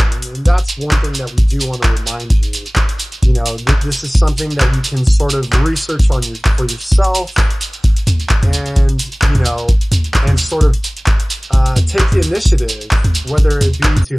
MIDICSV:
0, 0, Header, 1, 3, 480
1, 0, Start_track
1, 0, Tempo, 461538
1, 473, Time_signature, 4, 2, 24, 8
1, 14608, End_track
2, 0, Start_track
2, 0, Title_t, "Shekere"
2, 480, Note_on_c, 9, 82, 54
2, 584, Note_off_c, 9, 82, 0
2, 602, Note_on_c, 9, 82, 38
2, 706, Note_off_c, 9, 82, 0
2, 715, Note_on_c, 9, 82, 94
2, 819, Note_off_c, 9, 82, 0
2, 843, Note_on_c, 9, 82, 35
2, 947, Note_off_c, 9, 82, 0
2, 952, Note_on_c, 9, 82, 52
2, 1056, Note_off_c, 9, 82, 0
2, 1188, Note_on_c, 9, 82, 89
2, 1292, Note_off_c, 9, 82, 0
2, 1323, Note_on_c, 9, 82, 41
2, 1427, Note_off_c, 9, 82, 0
2, 1434, Note_on_c, 9, 82, 47
2, 1538, Note_off_c, 9, 82, 0
2, 1666, Note_on_c, 9, 82, 99
2, 1770, Note_off_c, 9, 82, 0
2, 1799, Note_on_c, 9, 82, 38
2, 1903, Note_off_c, 9, 82, 0
2, 1913, Note_on_c, 9, 82, 53
2, 2017, Note_off_c, 9, 82, 0
2, 2149, Note_on_c, 9, 82, 87
2, 2253, Note_off_c, 9, 82, 0
2, 2289, Note_on_c, 9, 82, 40
2, 2393, Note_off_c, 9, 82, 0
2, 2397, Note_on_c, 9, 82, 57
2, 2501, Note_off_c, 9, 82, 0
2, 2526, Note_on_c, 9, 82, 39
2, 2630, Note_off_c, 9, 82, 0
2, 2641, Note_on_c, 9, 82, 86
2, 2745, Note_off_c, 9, 82, 0
2, 2767, Note_on_c, 9, 82, 42
2, 2871, Note_off_c, 9, 82, 0
2, 2872, Note_on_c, 9, 82, 54
2, 2976, Note_off_c, 9, 82, 0
2, 3114, Note_on_c, 9, 82, 91
2, 3218, Note_off_c, 9, 82, 0
2, 3247, Note_on_c, 9, 82, 40
2, 3351, Note_off_c, 9, 82, 0
2, 3359, Note_on_c, 9, 82, 52
2, 3463, Note_off_c, 9, 82, 0
2, 3599, Note_on_c, 9, 82, 87
2, 3703, Note_off_c, 9, 82, 0
2, 3722, Note_on_c, 9, 82, 37
2, 3826, Note_off_c, 9, 82, 0
2, 3838, Note_on_c, 9, 82, 47
2, 3942, Note_off_c, 9, 82, 0
2, 4079, Note_on_c, 9, 82, 90
2, 4183, Note_off_c, 9, 82, 0
2, 4205, Note_on_c, 9, 82, 39
2, 4309, Note_off_c, 9, 82, 0
2, 4313, Note_on_c, 9, 82, 60
2, 4417, Note_off_c, 9, 82, 0
2, 4448, Note_on_c, 9, 82, 36
2, 4552, Note_off_c, 9, 82, 0
2, 4552, Note_on_c, 9, 82, 87
2, 4656, Note_off_c, 9, 82, 0
2, 4688, Note_on_c, 9, 82, 43
2, 4788, Note_off_c, 9, 82, 0
2, 4788, Note_on_c, 9, 82, 57
2, 4892, Note_off_c, 9, 82, 0
2, 5037, Note_on_c, 9, 82, 92
2, 5141, Note_off_c, 9, 82, 0
2, 5168, Note_on_c, 9, 82, 39
2, 5272, Note_off_c, 9, 82, 0
2, 5278, Note_on_c, 9, 82, 53
2, 5382, Note_off_c, 9, 82, 0
2, 5506, Note_on_c, 9, 82, 103
2, 5610, Note_off_c, 9, 82, 0
2, 5648, Note_on_c, 9, 82, 45
2, 5752, Note_off_c, 9, 82, 0
2, 5752, Note_on_c, 9, 82, 46
2, 5856, Note_off_c, 9, 82, 0
2, 5992, Note_on_c, 9, 82, 87
2, 6096, Note_off_c, 9, 82, 0
2, 6126, Note_on_c, 9, 82, 42
2, 6230, Note_off_c, 9, 82, 0
2, 6235, Note_on_c, 9, 82, 50
2, 6339, Note_off_c, 9, 82, 0
2, 6373, Note_on_c, 9, 82, 42
2, 6476, Note_off_c, 9, 82, 0
2, 6476, Note_on_c, 9, 82, 83
2, 6580, Note_off_c, 9, 82, 0
2, 6600, Note_on_c, 9, 82, 39
2, 6704, Note_off_c, 9, 82, 0
2, 6716, Note_on_c, 9, 82, 57
2, 6820, Note_off_c, 9, 82, 0
2, 6959, Note_on_c, 9, 82, 82
2, 7063, Note_off_c, 9, 82, 0
2, 7073, Note_on_c, 9, 82, 38
2, 7177, Note_off_c, 9, 82, 0
2, 7197, Note_on_c, 9, 82, 52
2, 7301, Note_off_c, 9, 82, 0
2, 7432, Note_on_c, 9, 82, 93
2, 7536, Note_off_c, 9, 82, 0
2, 7569, Note_on_c, 9, 82, 38
2, 7673, Note_off_c, 9, 82, 0
2, 7673, Note_on_c, 9, 82, 45
2, 7777, Note_off_c, 9, 82, 0
2, 7916, Note_on_c, 9, 82, 92
2, 8020, Note_off_c, 9, 82, 0
2, 8041, Note_on_c, 9, 82, 44
2, 8145, Note_off_c, 9, 82, 0
2, 8153, Note_on_c, 9, 82, 56
2, 8257, Note_off_c, 9, 82, 0
2, 8297, Note_on_c, 9, 82, 40
2, 8396, Note_off_c, 9, 82, 0
2, 8396, Note_on_c, 9, 82, 83
2, 8500, Note_off_c, 9, 82, 0
2, 8526, Note_on_c, 9, 82, 35
2, 8630, Note_off_c, 9, 82, 0
2, 8631, Note_on_c, 9, 82, 55
2, 8735, Note_off_c, 9, 82, 0
2, 8875, Note_on_c, 9, 82, 88
2, 8979, Note_off_c, 9, 82, 0
2, 9008, Note_on_c, 9, 82, 38
2, 9112, Note_off_c, 9, 82, 0
2, 9112, Note_on_c, 9, 82, 48
2, 9216, Note_off_c, 9, 82, 0
2, 9352, Note_on_c, 9, 82, 94
2, 9456, Note_off_c, 9, 82, 0
2, 9485, Note_on_c, 9, 82, 40
2, 9589, Note_off_c, 9, 82, 0
2, 9594, Note_on_c, 9, 82, 46
2, 9698, Note_off_c, 9, 82, 0
2, 9829, Note_on_c, 9, 82, 89
2, 9933, Note_off_c, 9, 82, 0
2, 9963, Note_on_c, 9, 82, 42
2, 10067, Note_off_c, 9, 82, 0
2, 10073, Note_on_c, 9, 82, 55
2, 10177, Note_off_c, 9, 82, 0
2, 10205, Note_on_c, 9, 82, 38
2, 10309, Note_off_c, 9, 82, 0
2, 10323, Note_on_c, 9, 82, 88
2, 10427, Note_off_c, 9, 82, 0
2, 10447, Note_on_c, 9, 82, 37
2, 10551, Note_off_c, 9, 82, 0
2, 10560, Note_on_c, 9, 82, 48
2, 10664, Note_off_c, 9, 82, 0
2, 10792, Note_on_c, 9, 82, 91
2, 10896, Note_off_c, 9, 82, 0
2, 10921, Note_on_c, 9, 82, 40
2, 11025, Note_off_c, 9, 82, 0
2, 11033, Note_on_c, 9, 82, 44
2, 11137, Note_off_c, 9, 82, 0
2, 11274, Note_on_c, 9, 82, 92
2, 11378, Note_off_c, 9, 82, 0
2, 11411, Note_on_c, 9, 82, 35
2, 11515, Note_off_c, 9, 82, 0
2, 11517, Note_on_c, 9, 82, 49
2, 11621, Note_off_c, 9, 82, 0
2, 11756, Note_on_c, 9, 82, 91
2, 11860, Note_off_c, 9, 82, 0
2, 11886, Note_on_c, 9, 82, 38
2, 11985, Note_off_c, 9, 82, 0
2, 11985, Note_on_c, 9, 82, 50
2, 12089, Note_off_c, 9, 82, 0
2, 12123, Note_on_c, 9, 82, 38
2, 12227, Note_off_c, 9, 82, 0
2, 12231, Note_on_c, 9, 82, 84
2, 12335, Note_off_c, 9, 82, 0
2, 12367, Note_on_c, 9, 82, 35
2, 12471, Note_off_c, 9, 82, 0
2, 12473, Note_on_c, 9, 82, 49
2, 12577, Note_off_c, 9, 82, 0
2, 12714, Note_on_c, 9, 82, 73
2, 12818, Note_off_c, 9, 82, 0
2, 12847, Note_on_c, 9, 82, 36
2, 12946, Note_off_c, 9, 82, 0
2, 12946, Note_on_c, 9, 82, 49
2, 13050, Note_off_c, 9, 82, 0
2, 13196, Note_on_c, 9, 82, 89
2, 13300, Note_off_c, 9, 82, 0
2, 13320, Note_on_c, 9, 82, 38
2, 13424, Note_off_c, 9, 82, 0
2, 13433, Note_on_c, 9, 82, 45
2, 13537, Note_off_c, 9, 82, 0
2, 13674, Note_on_c, 9, 82, 94
2, 13778, Note_off_c, 9, 82, 0
2, 13807, Note_on_c, 9, 82, 36
2, 13909, Note_off_c, 9, 82, 0
2, 13909, Note_on_c, 9, 82, 51
2, 14013, Note_off_c, 9, 82, 0
2, 14050, Note_on_c, 9, 82, 37
2, 14154, Note_off_c, 9, 82, 0
2, 14161, Note_on_c, 9, 82, 91
2, 14265, Note_off_c, 9, 82, 0
2, 14283, Note_on_c, 9, 82, 42
2, 14387, Note_off_c, 9, 82, 0
2, 14390, Note_on_c, 9, 82, 57
2, 14494, Note_off_c, 9, 82, 0
2, 14531, Note_on_c, 9, 82, 39
2, 14608, Note_off_c, 9, 82, 0
2, 14608, End_track
3, 0, Start_track
3, 0, Title_t, "Drums"
3, 124, Note_on_c, 9, 42, 56
3, 228, Note_off_c, 9, 42, 0
3, 233, Note_on_c, 9, 46, 97
3, 337, Note_off_c, 9, 46, 0
3, 364, Note_on_c, 9, 42, 37
3, 468, Note_off_c, 9, 42, 0
3, 473, Note_on_c, 9, 42, 79
3, 474, Note_on_c, 9, 36, 117
3, 577, Note_off_c, 9, 42, 0
3, 578, Note_off_c, 9, 36, 0
3, 604, Note_on_c, 9, 42, 55
3, 708, Note_off_c, 9, 42, 0
3, 713, Note_on_c, 9, 46, 104
3, 817, Note_off_c, 9, 46, 0
3, 844, Note_on_c, 9, 42, 36
3, 948, Note_off_c, 9, 42, 0
3, 948, Note_on_c, 9, 39, 118
3, 954, Note_on_c, 9, 36, 99
3, 954, Note_on_c, 9, 42, 76
3, 1052, Note_off_c, 9, 39, 0
3, 1058, Note_off_c, 9, 36, 0
3, 1058, Note_off_c, 9, 42, 0
3, 1085, Note_on_c, 9, 42, 55
3, 1189, Note_off_c, 9, 42, 0
3, 1194, Note_on_c, 9, 46, 99
3, 1298, Note_off_c, 9, 46, 0
3, 1324, Note_on_c, 9, 42, 37
3, 1428, Note_off_c, 9, 42, 0
3, 1433, Note_on_c, 9, 42, 83
3, 1434, Note_on_c, 9, 36, 119
3, 1537, Note_off_c, 9, 42, 0
3, 1538, Note_off_c, 9, 36, 0
3, 1565, Note_on_c, 9, 42, 54
3, 1669, Note_off_c, 9, 42, 0
3, 1674, Note_on_c, 9, 46, 108
3, 1778, Note_off_c, 9, 46, 0
3, 1805, Note_on_c, 9, 42, 39
3, 1908, Note_on_c, 9, 39, 127
3, 1909, Note_off_c, 9, 42, 0
3, 1914, Note_on_c, 9, 36, 113
3, 1914, Note_on_c, 9, 42, 81
3, 2012, Note_off_c, 9, 39, 0
3, 2018, Note_off_c, 9, 36, 0
3, 2018, Note_off_c, 9, 42, 0
3, 2045, Note_on_c, 9, 42, 54
3, 2149, Note_off_c, 9, 42, 0
3, 2154, Note_on_c, 9, 46, 102
3, 2258, Note_off_c, 9, 46, 0
3, 2285, Note_on_c, 9, 42, 36
3, 2389, Note_off_c, 9, 42, 0
3, 2394, Note_on_c, 9, 36, 123
3, 2394, Note_on_c, 9, 42, 80
3, 2498, Note_off_c, 9, 36, 0
3, 2498, Note_off_c, 9, 42, 0
3, 2525, Note_on_c, 9, 42, 53
3, 2629, Note_off_c, 9, 42, 0
3, 2634, Note_on_c, 9, 46, 104
3, 2738, Note_off_c, 9, 46, 0
3, 2765, Note_on_c, 9, 42, 35
3, 2868, Note_on_c, 9, 39, 122
3, 2869, Note_off_c, 9, 42, 0
3, 2874, Note_on_c, 9, 36, 103
3, 2874, Note_on_c, 9, 42, 75
3, 2972, Note_off_c, 9, 39, 0
3, 2978, Note_off_c, 9, 36, 0
3, 2978, Note_off_c, 9, 42, 0
3, 3005, Note_on_c, 9, 42, 57
3, 3109, Note_off_c, 9, 42, 0
3, 3114, Note_on_c, 9, 46, 111
3, 3218, Note_off_c, 9, 46, 0
3, 3246, Note_on_c, 9, 42, 37
3, 3350, Note_off_c, 9, 42, 0
3, 3354, Note_on_c, 9, 36, 126
3, 3355, Note_on_c, 9, 42, 79
3, 3458, Note_off_c, 9, 36, 0
3, 3459, Note_off_c, 9, 42, 0
3, 3485, Note_on_c, 9, 42, 50
3, 3589, Note_off_c, 9, 42, 0
3, 3595, Note_on_c, 9, 46, 107
3, 3699, Note_off_c, 9, 46, 0
3, 3725, Note_on_c, 9, 42, 38
3, 3828, Note_on_c, 9, 39, 124
3, 3829, Note_off_c, 9, 42, 0
3, 3834, Note_on_c, 9, 36, 111
3, 3834, Note_on_c, 9, 42, 79
3, 3932, Note_off_c, 9, 39, 0
3, 3938, Note_off_c, 9, 36, 0
3, 3938, Note_off_c, 9, 42, 0
3, 3965, Note_on_c, 9, 42, 54
3, 4069, Note_off_c, 9, 42, 0
3, 4075, Note_on_c, 9, 46, 111
3, 4179, Note_off_c, 9, 46, 0
3, 4205, Note_on_c, 9, 42, 36
3, 4309, Note_off_c, 9, 42, 0
3, 4314, Note_on_c, 9, 36, 126
3, 4314, Note_on_c, 9, 42, 80
3, 4418, Note_off_c, 9, 36, 0
3, 4418, Note_off_c, 9, 42, 0
3, 4445, Note_on_c, 9, 42, 51
3, 4549, Note_off_c, 9, 42, 0
3, 4554, Note_on_c, 9, 46, 106
3, 4658, Note_off_c, 9, 46, 0
3, 4685, Note_on_c, 9, 42, 33
3, 4788, Note_on_c, 9, 39, 123
3, 4789, Note_off_c, 9, 42, 0
3, 4794, Note_on_c, 9, 36, 105
3, 4794, Note_on_c, 9, 42, 71
3, 4892, Note_off_c, 9, 39, 0
3, 4898, Note_off_c, 9, 36, 0
3, 4898, Note_off_c, 9, 42, 0
3, 4925, Note_on_c, 9, 42, 50
3, 5029, Note_off_c, 9, 42, 0
3, 5034, Note_on_c, 9, 46, 107
3, 5138, Note_off_c, 9, 46, 0
3, 5165, Note_on_c, 9, 42, 36
3, 5269, Note_off_c, 9, 42, 0
3, 5274, Note_on_c, 9, 36, 127
3, 5274, Note_on_c, 9, 42, 81
3, 5378, Note_off_c, 9, 36, 0
3, 5378, Note_off_c, 9, 42, 0
3, 5405, Note_on_c, 9, 42, 52
3, 5509, Note_off_c, 9, 42, 0
3, 5514, Note_on_c, 9, 46, 108
3, 5618, Note_off_c, 9, 46, 0
3, 5645, Note_on_c, 9, 42, 36
3, 5748, Note_on_c, 9, 39, 114
3, 5749, Note_off_c, 9, 42, 0
3, 5754, Note_on_c, 9, 36, 111
3, 5754, Note_on_c, 9, 42, 77
3, 5852, Note_off_c, 9, 39, 0
3, 5858, Note_off_c, 9, 36, 0
3, 5858, Note_off_c, 9, 42, 0
3, 5885, Note_on_c, 9, 42, 52
3, 5989, Note_off_c, 9, 42, 0
3, 5994, Note_on_c, 9, 46, 105
3, 6098, Note_off_c, 9, 46, 0
3, 6124, Note_on_c, 9, 42, 35
3, 6228, Note_off_c, 9, 42, 0
3, 6234, Note_on_c, 9, 36, 119
3, 6234, Note_on_c, 9, 42, 74
3, 6338, Note_off_c, 9, 36, 0
3, 6338, Note_off_c, 9, 42, 0
3, 6364, Note_on_c, 9, 42, 48
3, 6468, Note_off_c, 9, 42, 0
3, 6473, Note_on_c, 9, 46, 109
3, 6577, Note_off_c, 9, 46, 0
3, 6604, Note_on_c, 9, 42, 32
3, 6707, Note_on_c, 9, 39, 110
3, 6708, Note_off_c, 9, 42, 0
3, 6714, Note_on_c, 9, 36, 101
3, 6714, Note_on_c, 9, 42, 74
3, 6811, Note_off_c, 9, 39, 0
3, 6818, Note_off_c, 9, 36, 0
3, 6818, Note_off_c, 9, 42, 0
3, 6844, Note_on_c, 9, 42, 54
3, 6948, Note_off_c, 9, 42, 0
3, 6954, Note_on_c, 9, 46, 113
3, 7058, Note_off_c, 9, 46, 0
3, 7084, Note_on_c, 9, 42, 34
3, 7188, Note_off_c, 9, 42, 0
3, 7194, Note_on_c, 9, 36, 120
3, 7194, Note_on_c, 9, 42, 74
3, 7298, Note_off_c, 9, 36, 0
3, 7298, Note_off_c, 9, 42, 0
3, 7325, Note_on_c, 9, 42, 50
3, 7429, Note_off_c, 9, 42, 0
3, 7434, Note_on_c, 9, 46, 109
3, 7538, Note_off_c, 9, 46, 0
3, 7564, Note_on_c, 9, 42, 35
3, 7668, Note_off_c, 9, 42, 0
3, 7668, Note_on_c, 9, 39, 120
3, 7674, Note_on_c, 9, 36, 117
3, 7674, Note_on_c, 9, 42, 79
3, 7772, Note_off_c, 9, 39, 0
3, 7778, Note_off_c, 9, 36, 0
3, 7778, Note_off_c, 9, 42, 0
3, 7805, Note_on_c, 9, 42, 50
3, 7909, Note_off_c, 9, 42, 0
3, 7914, Note_on_c, 9, 46, 109
3, 8018, Note_off_c, 9, 46, 0
3, 8044, Note_on_c, 9, 42, 35
3, 8148, Note_off_c, 9, 42, 0
3, 8153, Note_on_c, 9, 36, 114
3, 8153, Note_on_c, 9, 42, 76
3, 8257, Note_off_c, 9, 36, 0
3, 8257, Note_off_c, 9, 42, 0
3, 8284, Note_on_c, 9, 42, 51
3, 8388, Note_off_c, 9, 42, 0
3, 8393, Note_on_c, 9, 45, 95
3, 8393, Note_on_c, 9, 46, 105
3, 8497, Note_off_c, 9, 45, 0
3, 8497, Note_off_c, 9, 46, 0
3, 8524, Note_on_c, 9, 42, 35
3, 8627, Note_on_c, 9, 39, 111
3, 8628, Note_off_c, 9, 42, 0
3, 8633, Note_on_c, 9, 36, 99
3, 8633, Note_on_c, 9, 42, 77
3, 8731, Note_off_c, 9, 39, 0
3, 8737, Note_off_c, 9, 36, 0
3, 8737, Note_off_c, 9, 42, 0
3, 8764, Note_on_c, 9, 42, 48
3, 8764, Note_on_c, 9, 45, 98
3, 8868, Note_off_c, 9, 42, 0
3, 8868, Note_off_c, 9, 45, 0
3, 8873, Note_on_c, 9, 46, 106
3, 8977, Note_off_c, 9, 46, 0
3, 9004, Note_on_c, 9, 42, 35
3, 9108, Note_off_c, 9, 42, 0
3, 9113, Note_on_c, 9, 36, 121
3, 9113, Note_on_c, 9, 42, 75
3, 9217, Note_off_c, 9, 36, 0
3, 9217, Note_off_c, 9, 42, 0
3, 9244, Note_on_c, 9, 42, 51
3, 9348, Note_off_c, 9, 42, 0
3, 9353, Note_on_c, 9, 46, 100
3, 9457, Note_off_c, 9, 46, 0
3, 9484, Note_on_c, 9, 42, 37
3, 9587, Note_on_c, 9, 39, 113
3, 9588, Note_off_c, 9, 42, 0
3, 9593, Note_on_c, 9, 42, 76
3, 9594, Note_on_c, 9, 36, 109
3, 9691, Note_off_c, 9, 39, 0
3, 9697, Note_off_c, 9, 42, 0
3, 9698, Note_off_c, 9, 36, 0
3, 9724, Note_on_c, 9, 42, 49
3, 9724, Note_on_c, 9, 45, 89
3, 9828, Note_off_c, 9, 42, 0
3, 9828, Note_off_c, 9, 45, 0
3, 9833, Note_on_c, 9, 46, 104
3, 9937, Note_off_c, 9, 46, 0
3, 9964, Note_on_c, 9, 42, 34
3, 10068, Note_off_c, 9, 42, 0
3, 10073, Note_on_c, 9, 36, 110
3, 10074, Note_on_c, 9, 42, 73
3, 10177, Note_off_c, 9, 36, 0
3, 10178, Note_off_c, 9, 42, 0
3, 10204, Note_on_c, 9, 42, 53
3, 10308, Note_off_c, 9, 42, 0
3, 10313, Note_on_c, 9, 45, 90
3, 10313, Note_on_c, 9, 46, 101
3, 10417, Note_off_c, 9, 45, 0
3, 10417, Note_off_c, 9, 46, 0
3, 10444, Note_on_c, 9, 42, 36
3, 10548, Note_off_c, 9, 42, 0
3, 10548, Note_on_c, 9, 39, 112
3, 10554, Note_on_c, 9, 36, 94
3, 10554, Note_on_c, 9, 42, 77
3, 10652, Note_off_c, 9, 39, 0
3, 10658, Note_off_c, 9, 36, 0
3, 10658, Note_off_c, 9, 42, 0
3, 10684, Note_on_c, 9, 42, 53
3, 10684, Note_on_c, 9, 45, 98
3, 10788, Note_off_c, 9, 42, 0
3, 10788, Note_off_c, 9, 45, 0
3, 10794, Note_on_c, 9, 46, 101
3, 10898, Note_off_c, 9, 46, 0
3, 10924, Note_on_c, 9, 42, 37
3, 11028, Note_off_c, 9, 42, 0
3, 11034, Note_on_c, 9, 36, 115
3, 11034, Note_on_c, 9, 42, 79
3, 11138, Note_off_c, 9, 36, 0
3, 11138, Note_off_c, 9, 42, 0
3, 11165, Note_on_c, 9, 42, 51
3, 11269, Note_off_c, 9, 42, 0
3, 11274, Note_on_c, 9, 46, 100
3, 11378, Note_off_c, 9, 46, 0
3, 11404, Note_on_c, 9, 42, 38
3, 11507, Note_on_c, 9, 39, 108
3, 11508, Note_off_c, 9, 42, 0
3, 11513, Note_on_c, 9, 42, 79
3, 11514, Note_on_c, 9, 36, 110
3, 11611, Note_off_c, 9, 39, 0
3, 11617, Note_off_c, 9, 42, 0
3, 11618, Note_off_c, 9, 36, 0
3, 11645, Note_on_c, 9, 42, 53
3, 11749, Note_off_c, 9, 42, 0
3, 11754, Note_on_c, 9, 46, 98
3, 11858, Note_off_c, 9, 46, 0
3, 11885, Note_on_c, 9, 42, 36
3, 11989, Note_off_c, 9, 42, 0
3, 11994, Note_on_c, 9, 36, 116
3, 11994, Note_on_c, 9, 42, 83
3, 12098, Note_off_c, 9, 36, 0
3, 12098, Note_off_c, 9, 42, 0
3, 12125, Note_on_c, 9, 42, 56
3, 12229, Note_off_c, 9, 42, 0
3, 12234, Note_on_c, 9, 45, 94
3, 12234, Note_on_c, 9, 46, 99
3, 12338, Note_off_c, 9, 45, 0
3, 12338, Note_off_c, 9, 46, 0
3, 12365, Note_on_c, 9, 42, 37
3, 12468, Note_on_c, 9, 39, 118
3, 12469, Note_off_c, 9, 42, 0
3, 12474, Note_on_c, 9, 36, 98
3, 12474, Note_on_c, 9, 42, 81
3, 12572, Note_off_c, 9, 39, 0
3, 12578, Note_off_c, 9, 36, 0
3, 12578, Note_off_c, 9, 42, 0
3, 12605, Note_on_c, 9, 42, 54
3, 12605, Note_on_c, 9, 45, 98
3, 12709, Note_off_c, 9, 42, 0
3, 12709, Note_off_c, 9, 45, 0
3, 12713, Note_on_c, 9, 46, 102
3, 12817, Note_off_c, 9, 46, 0
3, 12845, Note_on_c, 9, 42, 39
3, 12949, Note_off_c, 9, 42, 0
3, 12954, Note_on_c, 9, 36, 111
3, 12954, Note_on_c, 9, 42, 83
3, 13058, Note_off_c, 9, 36, 0
3, 13058, Note_off_c, 9, 42, 0
3, 13086, Note_on_c, 9, 42, 52
3, 13190, Note_off_c, 9, 42, 0
3, 13195, Note_on_c, 9, 46, 100
3, 13299, Note_off_c, 9, 46, 0
3, 13326, Note_on_c, 9, 42, 37
3, 13428, Note_on_c, 9, 39, 114
3, 13430, Note_off_c, 9, 42, 0
3, 13434, Note_on_c, 9, 36, 102
3, 13435, Note_on_c, 9, 42, 83
3, 13532, Note_off_c, 9, 39, 0
3, 13538, Note_off_c, 9, 36, 0
3, 13539, Note_off_c, 9, 42, 0
3, 13566, Note_on_c, 9, 42, 54
3, 13566, Note_on_c, 9, 45, 85
3, 13670, Note_off_c, 9, 42, 0
3, 13670, Note_off_c, 9, 45, 0
3, 13675, Note_on_c, 9, 46, 97
3, 13779, Note_off_c, 9, 46, 0
3, 13805, Note_on_c, 9, 42, 37
3, 13909, Note_off_c, 9, 42, 0
3, 13914, Note_on_c, 9, 36, 115
3, 13914, Note_on_c, 9, 42, 84
3, 14018, Note_off_c, 9, 36, 0
3, 14018, Note_off_c, 9, 42, 0
3, 14045, Note_on_c, 9, 42, 54
3, 14149, Note_off_c, 9, 42, 0
3, 14154, Note_on_c, 9, 45, 88
3, 14154, Note_on_c, 9, 46, 103
3, 14258, Note_off_c, 9, 45, 0
3, 14258, Note_off_c, 9, 46, 0
3, 14285, Note_on_c, 9, 42, 35
3, 14388, Note_on_c, 9, 39, 124
3, 14389, Note_off_c, 9, 42, 0
3, 14394, Note_on_c, 9, 36, 97
3, 14394, Note_on_c, 9, 42, 83
3, 14492, Note_off_c, 9, 39, 0
3, 14498, Note_off_c, 9, 36, 0
3, 14498, Note_off_c, 9, 42, 0
3, 14524, Note_on_c, 9, 42, 56
3, 14524, Note_on_c, 9, 45, 95
3, 14608, Note_off_c, 9, 42, 0
3, 14608, Note_off_c, 9, 45, 0
3, 14608, End_track
0, 0, End_of_file